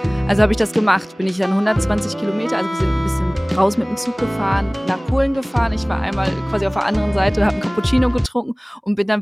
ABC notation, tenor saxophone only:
X:1
M:4/4
L:1/16
Q:"Swing 16ths" 1/4=87
K:C
V:1 name="Tenor saxophone"
B,4 z4 G F C2 D2 E2- | E3 C3 B,2 A,3 ^C3 z2 | C4 E2 D2 _E4 F3 z |]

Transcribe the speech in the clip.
Also habe ich das gemacht. Bin ich dann 120 Kilometer, also wir sind ein bisschen raus mit dem Zug gefahren, nach Polen gefahren. Ich war einmal quasi auf der anderen Seite, habe einen Cappuccino getrunken und bin dann